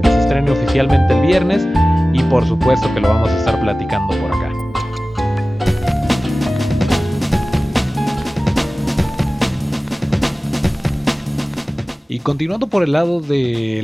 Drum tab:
HH |xxxxxxxx|xxxxxxxx|xxxxxxxx|xxxxxxxx|
SD |r--r--r-|--r--r--|r--r--r-|--r--r--|
BD |o--oo---|o--oo--o|o--oo---|o--oo--o|

HH |xxxxxxxx|xxxxxxxx|xxxxxxxx|xxxxxxxx|
SD |r--r--r-|--r--r--|r--r--r-|--r--r--|
BD |o--oo---|o--oo--o|o--oo---|o--oo--o|